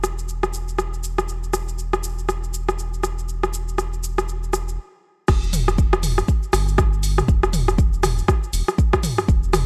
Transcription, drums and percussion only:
0.04 cross-stick, shaker
0.19 shaker
0.29 shaker
0.43 cross-stick, shaker
0.54 shaker
0.68 shaker
0.79 cross-stick, shaker
0.94 shaker
1.04 shaker
1.18 cross-stick, shaker
1.28 shaker
1.44 shaker
1.53 cross-stick, shaker
1.68 shaker
1.79 shaker
1.93 cross-stick, shaker
2.04 shaker
2.19 shaker
2.29 cross-stick, shaker
2.44 shaker
2.54 shaker
2.69 cross-stick, shaker
2.79 shaker
2.94 shaker
3.03 cross-stick, shaker
3.19 shaker
3.29 shaker
3.43 cross-stick, shaker
3.54 shaker
3.68 shaker
3.78 cross-stick, shaker
3.93 shaker
4.04 shaker
4.18 cross-stick, shaker
4.29 shaker
4.43 shaker
4.53 cross-stick, shaker
4.68 shaker
5.28 kick, cross-stick, crash, shaker
5.43 shaker
5.53 mid tom, open hi-hat, shaker
5.68 cross-stick, shaker
5.78 kick, shaker
5.93 cross-stick, shaker
6.03 mid tom, open hi-hat, shaker
6.18 cross-stick, shaker
6.28 kick, shaker
6.43 shaker
6.53 cross-stick, open hi-hat, shaker
6.68 shaker
6.78 kick, cross-stick, shaker
6.93 shaker
7.03 open hi-hat, shaker
7.18 cross-stick, mid tom, shaker
7.28 kick, shaker
7.43 cross-stick, shaker
7.53 mid tom, open hi-hat, shaker
7.68 cross-stick, shaker
7.78 kick, shaker
7.93 shaker
8.03 cross-stick, mid tom, open hi-hat, shaker
8.18 shaker
8.28 kick, cross-stick, shaker
8.43 shaker
8.53 open hi-hat, shaker
8.68 cross-stick, shaker
8.78 kick, shaker
8.93 kick, cross-stick, shaker
9.03 mid tom, open hi-hat, shaker
9.18 cross-stick, shaker
9.28 kick, shaker
9.43 shaker
9.53 cross-stick, mid tom, open hi-hat, shaker

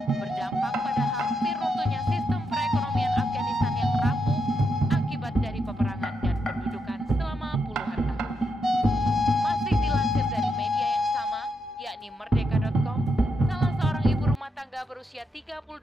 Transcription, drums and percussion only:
0.08 taiko mid, taiko high, high woodblock
0.31 taiko high, high woodblock
0.42 taiko high, high woodblock
0.52 taiko mid, taiko high, high woodblock
0.74 taiko rim, taiko high, high woodblock
0.85 taiko high, high woodblock
0.96 taiko mid, taiko high, high woodblock
1.19 taiko rim, taiko high, high woodblock
1.30 taiko high, high woodblock
1.40 taiko high, high woodblock
1.63 taiko high, high woodblock
1.75 taiko high, high woodblock
1.85 taiko low-mid, taiko high, high woodblock
2.07 taiko low-mid, taiko high, high woodblock
2.18 taiko high, high woodblock
2.29 taiko low-mid, taiko high, high woodblock
2.52 taiko high, high woodblock
2.62 high woodblock
2.73 taiko low-mid, taiko high, high woodblock
2.95 taiko low-mid, taiko high, high woodblock
3.06 high woodblock
3.17 taiko low-mid, taiko high, high woodblock
3.39 taiko high, high woodblock
3.50 taiko high, high woodblock
3.61 taiko low-mid, taiko mid, taiko high, high woodblock
3.83 taiko low-mid, taiko mid, taiko high, high woodblock
3.93 taiko low-mid, taiko mid, taiko high, high woodblock
4.04 taiko low-mid, taiko mid, taiko high, high woodblock
4.26 taiko low-mid, taiko mid, taiko high, high woodblock
4.37 taiko high, high woodblock
4.48 taiko high, high woodblock
4.59 taiko low-mid, taiko mid
4.70 taiko high, high woodblock
4.81 taiko low-mid, taiko mid, taiko high, high woodblock
4.92 taiko low-mid, taiko mid, taiko high, high woodblock
5.14 taiko high, high woodblock
5.25 taiko high, high woodblock
5.35 taiko, taiko low-mid, taiko high, high woodblock
5.58 taiko high, high woodblock
5.69 taiko high, high woodblock
5.79 taiko low-mid, taiko high, high woodblock
6.01 taiko rim, taiko high, high woodblock
6.12 high woodblock
6.23 taiko, taiko low-mid, taiko high, high woodblock
6.45 taiko rim, taiko high, high woodblock
6.56 taiko high, high woodblock
6.66 taiko high, high woodblock
6.88 taiko high, high woodblock
7.00 taiko high, high woodblock
7.10 taiko, taiko mid, taiko high, high woodblock
7.32 taiko high
7.43 taiko high, high woodblock
7.54 taiko mid, taiko high, high woodblock
7.76 taiko rim, taiko high, high woodblock
7.87 taiko high, high woodblock
7.97 taiko, taiko mid, taiko high, high woodblock
8.20 taiko rim, taiko high, high woodblock
8.30 taiko high, high woodblock
8.41 taiko high, high woodblock
8.63 taiko high, high woodblock
8.74 taiko high, high woodblock
8.84 taiko, taiko low-mid, taiko high, high woodblock
9.06 taiko low-mid, taiko high, high woodblock
9.18 taiko high, high woodblock
9.28 taiko low-mid, taiko high, high woodblock
9.49 taiko high, high woodblock
9.60 taiko high, high woodblock
9.71 taiko, taiko low-mid, taiko high, high woodblock
9.94 taiko low-mid, taiko high
10.04 taiko high, high woodblock
10.15 taiko low-mid, taiko high, high woodblock
10.37 taiko high, high woodblock
10.48 taiko high, high woodblock
12.32 taiko, taiko low-mid, taiko mid, taiko high, high woodblock
12.53 taiko low-mid, taiko mid, taiko high, high woodblock
12.65 taiko high, high woodblock
12.75 taiko low-mid, taiko mid, taiko high, high woodblock
12.96 taiko low-mid, taiko mid, taiko high, high woodblock
13.07 taiko low-mid, taiko mid, taiko high, high woodblock
13.18 taiko, taiko high, high woodblock
13.39 taiko low-mid, taiko mid, taiko high, high woodblock
13.52 high woodblock
13.61 taiko low-mid, taiko mid, taiko high, high woodblock
13.83 taiko low-mid, taiko mid, taiko high, high woodblock
13.94 taiko high, high woodblock
14.04 taiko, taiko low-mid, taiko mid, taiko high, high woodblock
14.26 taiko low-mid, taiko mid, taiko high, high woodblock

